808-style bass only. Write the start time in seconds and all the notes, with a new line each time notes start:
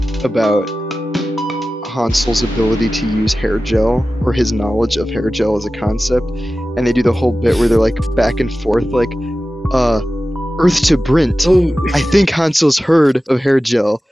Already playing: G1
2.09 E1
3.27 E1
3.62 B1
3.74 E1
3.98 B1
4.21 B1
5.87 E1
6.46 E2
6.75 E1
7.05 E2
7.52 E1
7.76 G1
8.00 G1
9.18 D2
9.41 G1
9.65 E1
10.83 E1
11.18 B1
11.30 E1
11.54 B1
11.77 B1